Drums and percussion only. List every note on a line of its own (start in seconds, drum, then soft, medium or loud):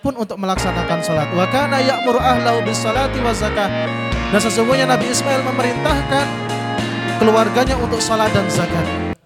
4.12 kick loud
4.12 crash medium
4.42 closed hi-hat medium
4.72 closed hi-hat medium
5.01 snare loud
5.01 closed hi-hat medium
5.30 closed hi-hat medium
5.60 closed hi-hat medium
5.89 kick loud
5.89 closed hi-hat medium
6.20 closed hi-hat medium
6.49 closed hi-hat medium
6.78 snare medium
6.78 closed hi-hat medium
7.08 closed hi-hat medium
7.37 closed hi-hat medium
7.67 kick loud
7.67 closed hi-hat medium
7.96 closed hi-hat medium
8.26 closed hi-hat medium
8.55 snare loud
8.55 closed hi-hat medium
8.84 closed hi-hat medium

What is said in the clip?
pun untuk melaksanakan salat. Wa kana ya'muru ahlahu bis salati wa zakah. Dan sesungguhnya Nabi Ismail memerintahkan keluarganya untuk salat dan zakat.